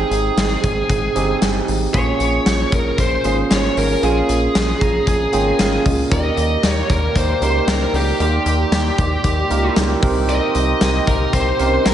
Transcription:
0.00 1.15 C4 medium
0.00 1.15 D#4 medium
0.00 1.16 G4 medium
0.00 1.16 G#4 medium
0.00 1.38 G#4 medium
0.00 0.56 G5 medium
0.11 0.30 G#1 loud
0.11 closed hi-hat medium
0.37 0.56 G#1 loud
0.37 snare loud
0.37 closed hi-hat medium
0.64 0.82 G#1 loud
0.64 kick medium
0.64 closed hi-hat medium
0.89 1.08 G#1 loud
0.89 kick medium
0.89 closed hi-hat medium
1.15 1.35 G1 medium
1.15 1.69 C4 medium
1.15 1.69 D#4 medium
1.15 1.69 G4 medium
1.15 1.69 G#4 medium
1.15 closed hi-hat medium
1.42 1.61 G1 medium
1.42 snare loud
1.42 closed hi-hat medium
1.68 1.87 G#1 medium
1.68 open hi-hat medium
1.93 2.13 A#1 loud
1.93 2.64 A#3 medium
1.93 2.65 C#4 medium
1.93 2.65 F4 medium
1.93 2.65 G#4 medium
1.93 2.75 C#5 loud
1.93 kick loud
1.93 closed hi-hat medium
2.20 2.39 A#1 loud
2.20 closed hi-hat medium
2.46 2.65 A#1 medium
2.46 snare loud
2.46 closed hi-hat medium
2.72 2.91 A#1 loud
2.72 3.00 A#4 medium
2.72 kick medium
2.72 closed hi-hat medium
2.98 3.17 A#1 loud
2.98 3.24 C5 medium
2.98 kick medium
2.98 closed hi-hat medium
3.24 3.43 G#1 medium
3.24 3.77 A#3 medium
3.24 3.78 C#4 medium
3.24 3.78 F4 medium
3.24 3.78 G#4 medium
3.24 3.33 C5 medium
3.24 closed hi-hat medium
3.51 3.70 G#1 medium
3.51 3.76 C#5 medium
3.51 snare medium
3.51 closed hi-hat medium
3.77 3.96 G#1 medium
3.77 4.04 A#4 medium
3.77 open hi-hat medium
4.02 4.22 A#1 loud
4.02 4.73 A#3 medium
4.02 4.74 C#4 medium
4.02 4.74 F4 medium
4.02 4.74 G#4 medium
4.02 5.82 G#4 medium
4.02 closed hi-hat medium
4.29 4.48 A#1 loud
4.29 closed hi-hat medium
4.55 4.74 A#1 loud
4.55 snare loud
4.55 closed hi-hat medium
4.81 5.00 A#1 loud
4.81 5.06 A#5 medium
4.81 kick medium
4.81 closed hi-hat medium
5.07 5.26 A#1 loud
5.07 5.32 G#5 medium
5.07 kick medium
5.07 closed hi-hat medium
5.32 5.52 G#1 medium
5.32 5.86 A#3 medium
5.32 5.86 C#4 medium
5.32 5.86 F4 medium
5.32 5.87 G#4 medium
5.32 5.57 G5 medium
5.32 closed hi-hat medium
5.59 5.78 G#1 medium
5.59 5.84 F5 medium
5.59 snare medium
5.59 closed hi-hat loud
5.85 6.04 C#2 medium
5.85 6.10 D#5 medium
5.85 kick medium
5.85 open hi-hat medium
6.10 6.30 D#2 loud
6.10 11.94 D#3 medium
6.10 9.99 G3 medium
6.10 6.82 A#3 medium
6.10 8.18 A#3 medium
6.10 6.82 D#4 medium
6.10 6.18 F4 medium
6.10 11.94 G4 medium
6.10 6.82 A#4 medium
6.10 6.71 D#5 loud
6.10 kick loud
6.10 closed hi-hat medium
6.17 6.85 G4 medium
6.37 6.56 D#2 loud
6.37 closed hi-hat medium
6.63 6.82 D#2 medium
6.63 snare loud
6.63 closed hi-hat loud
6.71 6.92 C#5 loud
6.90 7.09 D#2 loud
6.90 7.17 A#4 medium
6.90 kick medium
6.90 closed hi-hat medium
7.15 7.34 D#2 loud
7.15 7.41 C5 medium
7.15 kick medium
7.15 closed hi-hat medium
7.41 7.60 C#2 medium
7.41 7.95 A#3 medium
7.41 7.95 D#4 medium
7.41 7.95 G4 medium
7.41 7.95 A#4 medium
7.41 7.67 C5 medium
7.41 closed hi-hat medium
7.67 7.86 C#2 medium
7.67 7.95 A#4 medium
7.67 snare loud
7.67 closed hi-hat loud
7.93 8.12 C#2 loud
7.93 8.19 G4 medium
7.93 open hi-hat medium
8.19 8.39 D#2 medium
8.19 8.91 A#3 medium
8.19 11.94 C4 medium
8.19 8.91 D#4 medium
8.19 8.91 G4 medium
8.19 9.74 G4 medium
8.19 8.91 A#4 medium
8.19 closed hi-hat medium
8.46 8.65 D#2 loud
8.46 closed hi-hat medium
8.72 8.91 D#2 loud
8.72 snare loud
8.72 closed hi-hat medium
8.98 9.17 D#2 loud
8.98 kick medium
8.98 closed hi-hat medium
9.24 9.43 D#2 loud
9.24 kick medium
9.24 closed hi-hat medium
9.50 9.69 C#2 medium
9.50 10.02 A#3 medium
9.50 10.01 D#4 medium
9.50 9.57 F4 medium
9.50 10.02 A#4 medium
9.50 closed hi-hat medium
9.57 10.01 G4 medium
9.76 9.95 C#2 medium
9.76 snare loud
9.76 closed hi-hat medium
10.02 10.40 C2 medium
10.02 11.94 A#3 medium
10.02 10.86 C4 medium
10.02 10.86 D#4 medium
10.02 10.86 G4 medium
10.02 10.87 A#4 medium
10.02 kick loud
10.02 open hi-hat medium
10.29 11.10 D#5 loud
10.29 closed hi-hat medium
10.55 10.74 C2 loud
10.55 closed hi-hat medium
10.81 11.00 C2 loud
10.81 snare loud
10.81 closed hi-hat medium
11.07 11.26 C2 loud
11.07 11.34 A#4 medium
11.07 kick medium
11.07 closed hi-hat medium
11.33 11.52 C2 loud
11.33 11.58 C5 medium
11.33 kick medium
11.33 closed hi-hat medium
11.59 11.78 C2 medium
11.59 11.94 C4 medium
11.59 11.66 C#4 medium
11.59 11.94 G4 medium
11.59 11.94 A#4 medium
11.59 11.86 C5 medium
11.59 closed hi-hat medium
11.65 11.94 D#4 medium
11.85 11.94 A#1 medium
11.85 11.94 A#4 medium
11.85 snare loud
11.85 closed hi-hat medium

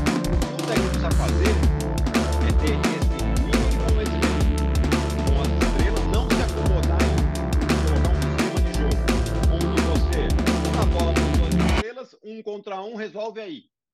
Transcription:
0.00 1.07 D3 medium
0.00 1.07 F3 medium
0.00 1.07 D4 medium
0.00 1.09 C5 medium
0.07 snare loud
0.07 closed hi-hat medium
0.16 snare medium
0.24 0.40 E1 loud
0.24 closed hi-hat loud
0.24 closed hi-hat medium
0.33 kick medium
0.33 snare soft
0.42 snare loud
0.42 snare medium
0.42 closed hi-hat medium
0.59 snare medium
0.59 closed hi-hat loud
0.59 closed hi-hat medium
0.63 snare medium
0.63 closed hi-hat medium
0.68 snare medium
0.68 closed hi-hat medium
0.72 snare medium
0.72 closed hi-hat medium
0.76 1.10 C2 loud
0.76 snare loud
0.76 closed hi-hat medium
0.94 snare soft
0.94 closed hi-hat medium
0.94 closed hi-hat loud
1.11 1.44 D2 loud
1.11 11.82 D3 medium
1.11 11.82 F3 medium
1.11 11.82 E4 medium
1.11 6.64 A4 medium
1.11 kick loud
1.11 closed hi-hat medium
1.11 crash loud
1.28 snare medium
1.28 closed hi-hat loud
1.28 closed hi-hat medium
1.46 1.96 D2 loud
1.46 snare loud
1.46 closed hi-hat medium
1.63 kick loud
1.63 snare medium
1.63 closed hi-hat medium
1.63 open hi-hat medium
1.80 closed hi-hat medium
1.98 2.83 D2 loud
1.98 kick medium
1.98 closed hi-hat medium
1.98 closed hi-hat loud
2.06 snare medium
2.15 snare loud
2.15 closed hi-hat medium
2.24 snare soft
2.33 closed hi-hat medium
2.33 open hi-hat medium
2.41 snare soft
2.50 kick loud
2.50 closed hi-hat medium
2.59 snare soft
2.67 snare medium
2.67 closed hi-hat loud
2.67 closed hi-hat medium
2.84 snare loud
2.84 closed hi-hat medium
3.02 kick loud
3.02 closed hi-hat medium
3.02 open hi-hat medium
3.11 snare soft
3.19 3.87 A1 loud
3.19 closed hi-hat medium
3.37 kick medium
3.37 closed hi-hat medium
3.37 open hi-hat medium
3.54 snare loud
3.54 closed hi-hat medium
3.63 kick medium
3.63 snare soft
3.71 closed hi-hat medium
3.71 open hi-hat medium
3.80 snare soft
3.89 4.22 D2 loud
3.89 kick loud
3.89 closed hi-hat medium
4.06 snare medium
4.06 closed hi-hat medium
4.23 4.74 D2 loud
4.23 snare loud
4.23 closed hi-hat medium
4.41 kick loud
4.41 closed hi-hat medium
4.41 open hi-hat medium
4.58 closed hi-hat medium
4.75 5.61 D2 loud
4.75 kick medium
4.75 closed hi-hat medium
4.84 snare medium
4.93 snare loud
4.93 closed hi-hat medium
5.01 snare medium
5.10 closed hi-hat medium
5.10 open hi-hat medium
5.19 snare soft
5.27 kick loud
5.27 closed hi-hat medium
5.36 snare soft
5.45 snare soft
5.45 closed hi-hat medium
5.62 6.47 F1 loud
5.62 snare loud
5.62 closed hi-hat medium
5.79 kick loud
5.79 snare loud
5.79 snare medium
5.79 closed hi-hat medium
5.79 open hi-hat medium
5.88 snare soft
5.97 snare loud
5.97 closed hi-hat medium
6.14 kick medium
6.14 closed hi-hat medium
6.14 open hi-hat medium
6.31 snare loud
6.31 closed hi-hat medium
6.40 kick medium
6.40 snare soft
6.49 6.65 D2 loud
6.49 closed hi-hat medium
6.49 open hi-hat medium
6.57 snare soft
6.66 6.99 D2 loud
6.66 11.82 G4 medium
6.66 kick loud
6.66 closed hi-hat medium
6.83 snare soft
6.83 closed hi-hat medium
7.01 7.51 D2 loud
7.01 snare loud
7.01 closed hi-hat medium
7.18 kick loud
7.18 snare medium
7.18 closed hi-hat medium
7.18 open hi-hat medium
7.35 closed hi-hat medium
7.53 8.38 D2 loud
7.53 kick medium
7.53 closed hi-hat medium
7.61 snare medium
7.70 snare loud
7.70 closed hi-hat medium
7.79 snare soft
7.87 closed hi-hat medium
7.87 open hi-hat medium
7.96 snare soft
8.05 kick loud
8.05 closed hi-hat medium
8.14 snare soft
8.22 snare soft
8.22 closed hi-hat loud
8.22 closed hi-hat medium
8.39 snare loud
8.39 closed hi-hat medium
8.57 kick loud
8.57 closed hi-hat medium
8.57 open hi-hat medium
8.66 snare soft
8.74 9.42 A1 loud
8.74 closed hi-hat medium
8.91 kick medium
8.91 closed hi-hat medium
8.91 open hi-hat medium
9.09 snare loud
9.09 closed hi-hat medium
9.17 kick medium
9.17 snare soft
9.26 closed hi-hat medium
9.26 open hi-hat medium
9.35 snare soft
9.43 9.77 D2 loud
9.43 kick loud
9.43 closed hi-hat medium
9.61 snare soft
9.61 closed hi-hat medium
9.61 closed hi-hat loud
9.78 10.29 D2 loud
9.78 snare loud
9.78 closed hi-hat medium
9.95 kick loud
9.95 snare medium
9.95 closed hi-hat medium
9.95 open hi-hat medium
10.13 closed hi-hat medium
10.30 11.15 D2 loud
10.30 kick medium
10.30 closed hi-hat medium
10.39 snare medium
10.47 snare loud
10.47 closed hi-hat medium
10.56 snare soft
10.65 snare loud
10.65 closed hi-hat medium
10.65 open hi-hat medium
10.74 snare loud
10.74 snare soft
10.74 closed hi-hat medium
10.82 kick loud
10.82 closed hi-hat medium
10.91 snare soft
11.00 snare medium
11.00 closed hi-hat loud
11.00 closed hi-hat medium
11.17 11.50 D2 loud
11.17 snare loud
11.17 closed hi-hat medium
11.34 kick loud
11.34 snare medium
11.34 closed hi-hat medium
11.34 open hi-hat medium
11.43 snare soft
11.52 11.82 D2 loud
11.52 closed hi-hat medium
11.52 high tom medium
11.52 reverse cymbal medium
11.60 snare medium
11.69 kick medium
11.69 snare loud
11.69 closed hi-hat medium
11.69 closed hi-hat loud
11.78 snare medium

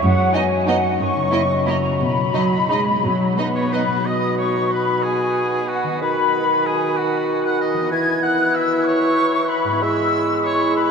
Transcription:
0.03 0.27 F#2 medium
0.03 0.99 F#2 soft
0.03 0.33 F#5 medium
0.18 2.16 F#3 soft
0.33 0.42 B3 soft
0.33 0.66 D#4 soft
0.33 0.42 D#4 soft
0.33 0.42 D#5 soft
0.33 0.67 G#5 medium
0.51 1.48 D#5 soft
0.67 0.76 B3 soft
0.67 0.75 D#4 soft
0.67 2.33 D#4 soft
0.67 0.76 D#5 soft
0.67 1.00 F#5 medium
0.84 1.02 B3 soft
0.99 2.02 F#2 soft
0.99 1.26 F#2 medium
0.99 1.65 C#6 medium
1.16 2.02 C#3 soft
1.32 1.40 A#3 soft
1.32 1.40 E4 soft
1.32 1.66 E4 soft
1.32 1.41 D#5 soft
1.50 2.51 D#5 soft
1.66 1.75 A#3 soft
1.66 1.74 E4 soft
1.66 2.02 E4 soft
1.66 1.76 D#5 soft
1.66 1.99 A#5 soft
1.84 2.02 A#3 soft
2.00 3.03 B2 soft
2.00 2.27 B2 soft
2.00 3.32 B5 medium
2.17 3.19 F#3 soft
2.34 2.68 F#3 soft
2.34 2.42 D#4 soft
2.34 2.69 D#4 soft
2.34 2.43 D#5 soft
2.52 3.54 D#5 soft
2.69 3.04 G#3 soft
2.69 2.77 D#4 soft
2.69 3.36 D#4 soft
2.69 2.79 D#5 soft
2.87 3.88 B3 soft
3.04 3.31 B2 soft
3.04 3.86 B2 soft
3.04 3.38 F#3 soft
3.20 6.03 F#3 soft
3.37 4.06 B3 soft
3.37 3.72 D#4 soft
3.37 3.46 D#4 soft
3.37 3.46 D#5 soft
3.55 3.74 C#5 soft
3.55 7.46 D#5 soft
3.55 3.61 C#6 soft
3.72 3.80 D#4 soft
3.72 7.63 D#4 soft
3.72 4.07 B4 soft
3.72 3.81 D#5 soft
3.72 4.05 B5 soft
3.87 5.94 B2 soft
3.87 3.91 B3 soft
3.92 5.87 B3 soft
3.96 5.91 F#4 soft
4.01 6.03 B2 soft
4.01 5.96 B4 soft
4.05 5.98 F#4 soft
4.05 4.37 D#5 soft
4.05 4.38 D#6 medium
4.38 4.73 C#5 soft
4.38 4.71 C#6 soft
4.71 5.04 B4 soft
4.71 5.03 B5 medium
5.02 5.70 G#4 medium
5.02 5.69 G#5 medium
5.68 6.01 F#4 soft
5.68 6.02 F#5 soft
5.83 7.84 D#3 soft
5.88 7.77 B3 soft
5.93 7.88 F#4 soft
5.97 7.86 B4 soft
6.01 7.91 D#3 soft
6.01 7.88 F#4 soft
6.01 6.68 B4 soft
6.01 6.65 B5 medium
6.66 6.98 G#4 soft
6.66 6.97 G#5 medium
6.97 7.46 F#4 soft
6.97 7.23 F#5 medium
7.45 7.61 F#5 medium
7.45 7.61 F#6 medium
7.61 7.91 D#5 soft
7.61 7.92 D#6 medium
7.74 9.74 E3 soft
7.78 9.68 B3 soft
7.83 9.72 E4 soft
7.87 9.77 B4 soft
7.91 9.83 E3 soft
7.91 9.79 E4 soft
7.91 8.22 G#5 medium
7.91 8.22 G#6 medium
8.23 8.57 F#5 medium
8.23 8.56 F#6 medium
8.55 8.86 E5 medium
8.55 8.86 E6 medium
8.86 9.51 C#5 medium
8.86 9.49 C#6 medium
9.50 9.81 B4 soft
9.50 9.82 B5 medium
9.64 10.91 G#2 soft
9.69 10.91 B3 soft
9.73 10.91 E4 soft
9.78 10.91 B4 soft
9.82 10.91 G#3 medium
9.82 10.91 E4 medium
9.82 10.22 E5 medium
9.82 10.46 E6 medium
10.45 10.74 C#5 medium
10.45 10.76 C#6 medium
10.76 10.91 B4 medium
10.76 10.91 B5 medium

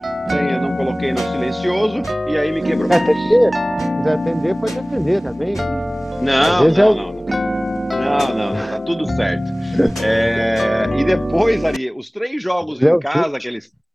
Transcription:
0.00 0.24 A1 medium
0.00 0.25 F#3 medium
0.00 0.28 A3 soft
0.00 0.28 B3 soft
0.00 0.28 C#4 soft
0.00 0.29 E4 medium
0.00 0.29 F#4 soft
0.00 0.04 E5 medium
0.00 0.28 E5 medium
0.00 0.30 F#5 medium
0.00 0.30 A5 medium
0.26 2.00 D#2 medium
0.26 2.03 F#3 soft
0.26 2.04 A#3 soft
0.26 1.13 F#5 medium
0.26 brush sweep soft
0.26 snare soft
0.30 2.06 F3 medium
0.30 2.05 C#4 soft
0.30 1.18 A#4 medium
0.30 1.19 C#5 medium
1.17 2.02 A#4 medium
1.17 2.02 C#5 medium
1.17 2.00 F5 medium
1.17 snare soft
1.17 hi-hat pedal soft
2.03 3.75 G#1 medium
2.03 brush sweep soft
2.03 snare soft
2.07 3.78 F#4 medium
2.07 3.78 C5 medium
2.07 2.96 D#5 medium
2.61 3.78 F#3 medium
2.61 3.79 A#3 medium
2.61 3.80 C4 medium
2.66 3.81 D#4 medium
2.92 3.47 A#5 medium
2.92 snare soft
2.92 hi-hat pedal soft
3.53 5.25 D5 medium
3.53 5.24 F5 medium
3.53 5.23 A5 medium
3.78 4.91 A#1 medium
3.78 7.30 F3 medium
3.78 7.31 A#3 soft
3.78 7.27 C4 soft
3.78 brush sweep soft
3.78 snare soft
3.83 7.32 D4 medium
4.67 snare soft
4.67 hi-hat pedal soft
4.96 5.23 D2 medium
5.26 5.53 B1 medium
5.54 7.26 F1 medium
5.54 6.69 A4 medium
5.54 brush sweep soft
5.54 snare soft
5.59 7.28 D5 medium
5.59 7.29 F5 medium
6.12 6.58 C5 soft
6.41 6.97 A#4 soft
6.41 snare soft
6.41 hi-hat pedal soft
6.70 7.16 A4 soft
7.00 7.46 F4 soft
7.27 9.03 A1 medium
7.27 9.06 G3 medium
7.27 9.06 A3 soft
7.27 9.06 C4 soft
7.27 9.07 E4 medium
7.27 brush sweep soft
7.31 7.92 C5 medium
7.31 7.86 F#5 medium
7.91 9.04 G4 medium
7.91 9.05 C5 medium
7.91 9.04 E5 medium
8.19 snare soft
8.19 hi-hat pedal soft
9.04 10.81 D2 medium
9.04 10.84 A#2 soft
9.04 10.84 F#3 medium
9.04 10.86 C4 soft
9.04 brush sweep soft
9.09 10.86 F5 medium
9.95 snare soft
9.95 hi-hat pedal medium
10.00 10.54 A#4 medium
10.56 snare soft
10.60 10.90 F#4 soft
10.60 11.76 B4 medium
10.60 11.76 D5 medium
10.80 11.76 A3 medium
10.85 11.76 G1 medium
10.85 11.76 B3 soft
10.85 11.76 D4 medium
10.85 brush sweep soft
10.91 11.76 F#4 medium

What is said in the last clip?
tem, eu não coloquei no silencioso e aí me quebrou. Atender? Se quiser atender, pode atender também. Não, não, é não, não. Não, não, tá tudo certo. É, e depois, Ari, os três jogos em casa que eles,